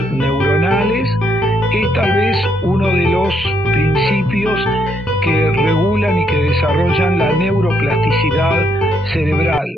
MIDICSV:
0, 0, Header, 1, 3, 480
1, 0, Start_track
1, 0, Tempo, 405680
1, 476, Time_signature, 4, 2, 24, 8
1, 11334, End_track
2, 0, Start_track
2, 0, Title_t, "Clean electric guitar"
2, 0, Program_c, 0, 27
2, 0, Note_on_c, 0, 69, 73
2, 235, Note_off_c, 0, 69, 0
2, 238, Note_on_c, 0, 71, 76
2, 477, Note_off_c, 0, 71, 0
2, 477, Note_on_c, 0, 67, 106
2, 815, Note_off_c, 0, 67, 0
2, 838, Note_on_c, 0, 69, 86
2, 952, Note_off_c, 0, 69, 0
2, 957, Note_on_c, 0, 71, 81
2, 1408, Note_off_c, 0, 71, 0
2, 1437, Note_on_c, 0, 67, 92
2, 1677, Note_off_c, 0, 67, 0
2, 1680, Note_on_c, 0, 69, 82
2, 1915, Note_off_c, 0, 69, 0
2, 1920, Note_on_c, 0, 71, 75
2, 2147, Note_off_c, 0, 71, 0
2, 2161, Note_on_c, 0, 71, 81
2, 2396, Note_off_c, 0, 71, 0
2, 2401, Note_on_c, 0, 67, 108
2, 2761, Note_off_c, 0, 67, 0
2, 2761, Note_on_c, 0, 69, 84
2, 2875, Note_off_c, 0, 69, 0
2, 2879, Note_on_c, 0, 71, 82
2, 3329, Note_off_c, 0, 71, 0
2, 3365, Note_on_c, 0, 67, 83
2, 3600, Note_off_c, 0, 67, 0
2, 3607, Note_on_c, 0, 69, 78
2, 3838, Note_off_c, 0, 69, 0
2, 3838, Note_on_c, 0, 71, 79
2, 4076, Note_off_c, 0, 71, 0
2, 4080, Note_on_c, 0, 67, 81
2, 4311, Note_off_c, 0, 67, 0
2, 4325, Note_on_c, 0, 67, 101
2, 4658, Note_off_c, 0, 67, 0
2, 4674, Note_on_c, 0, 69, 90
2, 4800, Note_off_c, 0, 69, 0
2, 4800, Note_on_c, 0, 71, 85
2, 5248, Note_off_c, 0, 71, 0
2, 5275, Note_on_c, 0, 67, 88
2, 5514, Note_on_c, 0, 69, 84
2, 5515, Note_off_c, 0, 67, 0
2, 5755, Note_off_c, 0, 69, 0
2, 5755, Note_on_c, 0, 71, 82
2, 5985, Note_off_c, 0, 71, 0
2, 5999, Note_on_c, 0, 71, 84
2, 6234, Note_on_c, 0, 67, 105
2, 6237, Note_off_c, 0, 71, 0
2, 6572, Note_off_c, 0, 67, 0
2, 6593, Note_on_c, 0, 69, 84
2, 6707, Note_off_c, 0, 69, 0
2, 6711, Note_on_c, 0, 71, 84
2, 7164, Note_off_c, 0, 71, 0
2, 7191, Note_on_c, 0, 69, 76
2, 7427, Note_off_c, 0, 69, 0
2, 7432, Note_on_c, 0, 71, 75
2, 7655, Note_off_c, 0, 71, 0
2, 7669, Note_on_c, 0, 71, 71
2, 7904, Note_off_c, 0, 71, 0
2, 7909, Note_on_c, 0, 69, 77
2, 8152, Note_off_c, 0, 69, 0
2, 8154, Note_on_c, 0, 67, 101
2, 8493, Note_off_c, 0, 67, 0
2, 8514, Note_on_c, 0, 69, 87
2, 8628, Note_off_c, 0, 69, 0
2, 8633, Note_on_c, 0, 71, 83
2, 9085, Note_off_c, 0, 71, 0
2, 9111, Note_on_c, 0, 67, 88
2, 9348, Note_on_c, 0, 69, 77
2, 9353, Note_off_c, 0, 67, 0
2, 9585, Note_off_c, 0, 69, 0
2, 9589, Note_on_c, 0, 71, 77
2, 9817, Note_off_c, 0, 71, 0
2, 9831, Note_on_c, 0, 71, 85
2, 10066, Note_on_c, 0, 67, 109
2, 10074, Note_off_c, 0, 71, 0
2, 10409, Note_off_c, 0, 67, 0
2, 10426, Note_on_c, 0, 69, 83
2, 10548, Note_off_c, 0, 69, 0
2, 10548, Note_on_c, 0, 71, 85
2, 11003, Note_off_c, 0, 71, 0
2, 11030, Note_on_c, 0, 67, 81
2, 11273, Note_on_c, 0, 69, 76
2, 11274, Note_off_c, 0, 67, 0
2, 11334, Note_off_c, 0, 69, 0
2, 11334, End_track
3, 0, Start_track
3, 0, Title_t, "Picked electric bass"
3, 0, Program_c, 1, 34
3, 0, Note_on_c, 1, 35, 93
3, 195, Note_off_c, 1, 35, 0
3, 232, Note_on_c, 1, 38, 83
3, 438, Note_off_c, 1, 38, 0
3, 469, Note_on_c, 1, 31, 104
3, 779, Note_off_c, 1, 31, 0
3, 836, Note_on_c, 1, 35, 96
3, 1142, Note_off_c, 1, 35, 0
3, 1198, Note_on_c, 1, 33, 88
3, 1606, Note_off_c, 1, 33, 0
3, 1675, Note_on_c, 1, 33, 81
3, 2084, Note_off_c, 1, 33, 0
3, 2155, Note_on_c, 1, 29, 86
3, 2360, Note_off_c, 1, 29, 0
3, 2397, Note_on_c, 1, 31, 104
3, 2703, Note_off_c, 1, 31, 0
3, 2757, Note_on_c, 1, 31, 104
3, 3063, Note_off_c, 1, 31, 0
3, 3111, Note_on_c, 1, 29, 97
3, 3521, Note_off_c, 1, 29, 0
3, 3598, Note_on_c, 1, 28, 92
3, 4005, Note_off_c, 1, 28, 0
3, 4078, Note_on_c, 1, 31, 87
3, 4281, Note_off_c, 1, 31, 0
3, 4314, Note_on_c, 1, 33, 110
3, 4621, Note_off_c, 1, 33, 0
3, 4675, Note_on_c, 1, 36, 103
3, 4981, Note_off_c, 1, 36, 0
3, 5033, Note_on_c, 1, 35, 99
3, 5441, Note_off_c, 1, 35, 0
3, 5511, Note_on_c, 1, 35, 95
3, 5920, Note_off_c, 1, 35, 0
3, 5995, Note_on_c, 1, 31, 88
3, 6199, Note_off_c, 1, 31, 0
3, 6239, Note_on_c, 1, 33, 92
3, 6543, Note_off_c, 1, 33, 0
3, 6600, Note_on_c, 1, 33, 98
3, 6904, Note_off_c, 1, 33, 0
3, 6958, Note_on_c, 1, 31, 103
3, 7364, Note_off_c, 1, 31, 0
3, 7440, Note_on_c, 1, 29, 96
3, 7846, Note_off_c, 1, 29, 0
3, 7910, Note_on_c, 1, 29, 90
3, 8116, Note_off_c, 1, 29, 0
3, 8155, Note_on_c, 1, 31, 97
3, 8461, Note_off_c, 1, 31, 0
3, 8515, Note_on_c, 1, 35, 90
3, 8821, Note_off_c, 1, 35, 0
3, 8875, Note_on_c, 1, 33, 95
3, 9283, Note_off_c, 1, 33, 0
3, 9355, Note_on_c, 1, 33, 93
3, 9764, Note_off_c, 1, 33, 0
3, 9835, Note_on_c, 1, 29, 96
3, 10039, Note_off_c, 1, 29, 0
3, 10073, Note_on_c, 1, 31, 102
3, 10381, Note_off_c, 1, 31, 0
3, 10435, Note_on_c, 1, 31, 98
3, 10742, Note_off_c, 1, 31, 0
3, 10795, Note_on_c, 1, 29, 91
3, 11204, Note_off_c, 1, 29, 0
3, 11273, Note_on_c, 1, 28, 98
3, 11334, Note_off_c, 1, 28, 0
3, 11334, End_track
0, 0, End_of_file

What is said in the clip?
neuronales, es tal vez uno de los principios que regulan y que desarrollan la neuroplasticidad cerebral,